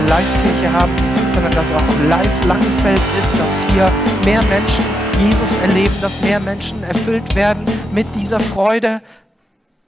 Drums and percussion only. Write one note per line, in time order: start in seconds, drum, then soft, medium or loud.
0.08 kick loud
0.08 crash loud
0.35 kick medium
0.44 snare loud
0.44 open hi-hat medium
0.80 kick loud
0.80 open hi-hat medium
0.98 kick loud
1.15 snare loud
1.15 open hi-hat medium
1.34 kick medium
1.52 kick loud
1.52 open hi-hat medium
1.79 kick medium
1.88 snare loud
1.88 open hi-hat medium
2.24 kick loud
2.24 open hi-hat medium
2.42 kick loud
2.60 snare loud
2.60 open hi-hat medium
2.78 kick medium
2.96 kick loud
2.96 crash loud
3.24 kick medium
3.33 snare loud
3.33 open hi-hat medium
3.69 kick loud
3.69 open hi-hat medium
3.87 kick loud
4.05 snare loud
4.05 open hi-hat medium
4.23 kick medium
4.41 kick loud
4.41 open hi-hat medium
4.68 kick medium
4.78 snare loud
4.78 open hi-hat medium
5.13 kick loud
5.13 open hi-hat medium
5.32 kick loud
5.51 snare medium
5.69 snare loud
5.86 kick loud
5.86 crash loud
6.22 snare loud
6.22 open hi-hat medium
6.58 open hi-hat medium
6.94 snare loud
6.94 open hi-hat medium
7.30 kick loud
7.30 open hi-hat medium
7.66 snare loud
7.66 open hi-hat medium
8.03 open hi-hat medium
8.39 snare loud
8.39 open hi-hat medium